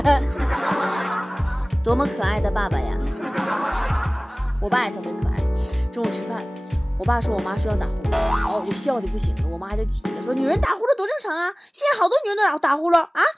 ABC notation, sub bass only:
X:1
M:4/4
L:1/16
Q:"Swing 16ths" 1/4=90
K:F#m
V:1 name="Sub bass" clef=bass
B,,,2 B,,, z4 z F,,,2 z4 ^E,,,2 | F,,,3 z3 E,,,2 z2 F,,,2 z3 ^A,,, | B,,,2 B,,, z4 z F,,,2 z4 ^E,,,2 | F,,,3 z3 E,,,2 z2 F,,,2 z3 ^A,,, |]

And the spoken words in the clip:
”多么可爱的爸爸呀！我爸也特别可爱。中午吃饭，我爸说我妈说要打呼噜，然后我就笑的不行了。我妈就急了，说：“女人打呼噜多正常啊，现在好多女人都打打呼噜啊，